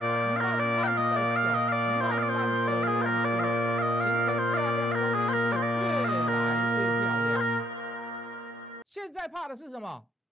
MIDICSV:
0, 0, Header, 1, 2, 480
1, 0, Start_track
1, 0, Key_signature, -2, "major"
1, 0, Tempo, 377358
1, 773, Time_signature, 6, 3, 24, 8
1, 11222, End_track
2, 0, Start_track
2, 0, Title_t, "Bagpipes"
2, 0, Program_c, 0, 109
2, 0, Note_on_c, 0, 46, 89
2, 0, Note_on_c, 0, 58, 89
2, 0, Note_on_c, 0, 65, 89
2, 17, Note_on_c, 0, 74, 108
2, 464, Note_off_c, 0, 74, 0
2, 464, Note_on_c, 0, 77, 89
2, 516, Note_off_c, 0, 77, 0
2, 516, Note_on_c, 0, 70, 89
2, 756, Note_off_c, 0, 70, 0
2, 756, Note_on_c, 0, 74, 127
2, 1064, Note_off_c, 0, 74, 0
2, 1064, Note_on_c, 0, 79, 94
2, 1112, Note_off_c, 0, 79, 0
2, 1112, Note_on_c, 0, 77, 94
2, 1237, Note_off_c, 0, 77, 0
2, 1237, Note_on_c, 0, 75, 101
2, 1482, Note_off_c, 0, 75, 0
2, 1482, Note_on_c, 0, 74, 112
2, 1733, Note_off_c, 0, 74, 0
2, 1733, Note_on_c, 0, 77, 116
2, 1964, Note_off_c, 0, 77, 0
2, 1964, Note_on_c, 0, 75, 93
2, 2142, Note_off_c, 0, 75, 0
2, 2142, Note_on_c, 0, 77, 113
2, 2192, Note_off_c, 0, 77, 0
2, 2192, Note_on_c, 0, 74, 113
2, 2554, Note_off_c, 0, 74, 0
2, 2554, Note_on_c, 0, 72, 84
2, 2682, Note_off_c, 0, 72, 0
2, 2682, Note_on_c, 0, 70, 90
2, 2778, Note_off_c, 0, 70, 0
2, 2778, Note_on_c, 0, 77, 71
2, 2833, Note_off_c, 0, 77, 0
2, 2833, Note_on_c, 0, 74, 71
2, 2917, Note_off_c, 0, 74, 0
2, 2917, Note_on_c, 0, 72, 94
2, 3406, Note_off_c, 0, 72, 0
2, 3406, Note_on_c, 0, 74, 91
2, 3605, Note_off_c, 0, 74, 0
2, 3605, Note_on_c, 0, 77, 97
2, 3656, Note_off_c, 0, 77, 0
2, 3656, Note_on_c, 0, 68, 97
2, 3838, Note_off_c, 0, 68, 0
2, 3838, Note_on_c, 0, 72, 68
2, 3885, Note_off_c, 0, 72, 0
2, 3885, Note_on_c, 0, 70, 97
2, 4127, Note_off_c, 0, 70, 0
2, 4127, Note_on_c, 0, 74, 97
2, 4322, Note_off_c, 0, 74, 0
2, 4322, Note_on_c, 0, 77, 92
2, 4376, Note_off_c, 0, 77, 0
2, 4376, Note_on_c, 0, 74, 92
2, 4817, Note_off_c, 0, 74, 0
2, 4817, Note_on_c, 0, 77, 81
2, 4859, Note_off_c, 0, 77, 0
2, 4859, Note_on_c, 0, 75, 81
2, 5094, Note_off_c, 0, 75, 0
2, 5094, Note_on_c, 0, 77, 116
2, 5451, Note_off_c, 0, 77, 0
2, 5451, Note_on_c, 0, 74, 83
2, 5578, Note_off_c, 0, 74, 0
2, 5578, Note_on_c, 0, 72, 94
2, 5774, Note_off_c, 0, 72, 0
2, 5774, Note_on_c, 0, 77, 99
2, 5818, Note_off_c, 0, 77, 0
2, 5818, Note_on_c, 0, 74, 99
2, 6256, Note_off_c, 0, 74, 0
2, 6256, Note_on_c, 0, 77, 83
2, 6298, Note_off_c, 0, 77, 0
2, 6298, Note_on_c, 0, 70, 83
2, 6539, Note_off_c, 0, 70, 0
2, 6539, Note_on_c, 0, 68, 98
2, 6725, Note_off_c, 0, 68, 0
2, 6725, Note_on_c, 0, 72, 98
2, 6779, Note_off_c, 0, 72, 0
2, 6779, Note_on_c, 0, 70, 98
2, 7022, Note_off_c, 0, 70, 0
2, 7022, Note_on_c, 0, 74, 91
2, 7076, Note_off_c, 0, 74, 0
2, 7076, Note_on_c, 0, 72, 81
2, 7153, Note_off_c, 0, 72, 0
2, 7153, Note_on_c, 0, 74, 92
2, 7273, Note_off_c, 0, 74, 0
2, 7273, Note_on_c, 0, 74, 102
2, 7690, Note_off_c, 0, 74, 0
2, 7690, Note_on_c, 0, 77, 72
2, 7741, Note_off_c, 0, 77, 0
2, 7741, Note_on_c, 0, 75, 89
2, 7988, Note_off_c, 0, 75, 0
2, 7988, Note_on_c, 0, 70, 87
2, 9362, Note_off_c, 0, 70, 0
2, 9362, Note_on_c, 0, 72, 90
2, 9418, Note_off_c, 0, 72, 0
2, 9418, Note_on_c, 0, 70, 90
2, 9639, Note_off_c, 0, 46, 0
2, 9639, Note_off_c, 0, 58, 0
2, 9639, Note_off_c, 0, 65, 0
2, 9639, Note_off_c, 0, 70, 0
2, 11222, End_track
0, 0, End_of_file